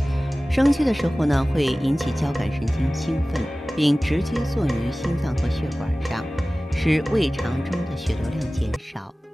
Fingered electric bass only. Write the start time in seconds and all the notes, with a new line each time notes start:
0.00 C#2
1.00 D#2
1.33 C#2
1.67 C2
2.00 D#2
2.34 C#2
2.68 D#2
3.69 G2
4.02 D#2
4.36 C#2
5.03 C#2
5.37 D#2
6.38 F2
6.72 D#2
7.06 C#2
7.40 F2
7.74 D#2
8.07 G#1